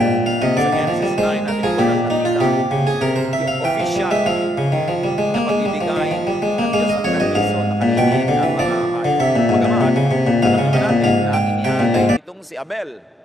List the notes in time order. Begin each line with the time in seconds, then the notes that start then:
Already playing: A#2 G5
0.26 F5
0.42 C3 D#5
0.57 D3 D5
0.73 D#3
0.87 F3
1.02 G3
1.18 G#3 C5
1.48 A#4
1.63 F3 G#4
1.78 A#2 G4
2.10 D#4
2.25 F4
2.40 C3 G4
2.71 C#3
2.87 G#4
3.01 C3 A#4
3.16 C5
3.33 E5
3.48 F5
3.64 E3 G5
3.80 F3
3.96 G3
4.11 G#3 E5
4.26 F3 F5
4.58 C#3
4.72 D#3
4.88 F3
5.04 G3
5.18 G#3
5.34 A#3
5.49 G#3
5.66 G3
5.81 F3
5.96 D#3
6.11 F3
6.27 G3
6.42 G#3
6.58 A#3
6.73 G#3 F5
6.89 D#5
7.04 F2 C#5
7.20 G2 D#5
7.35 G#2 F5
7.82 A#2
7.97 B2 G5
8.12 C3
8.28 D3
8.43 E3
8.59 F3 D5
9.05 D3
9.20 C3 E5
9.36 A#2
9.49 G#2
9.65 A#2
9.81 C3
9.96 C#3
10.11 C3
10.27 A#2
10.42 G#2 F5
10.58 C#3
10.73 C3 D#5
10.89 A#2
11.04 G#2 F5
11.33 G5
11.64 C3 G5
11.79 A#2
11.94 G#2 C5
12.09 A#2 D5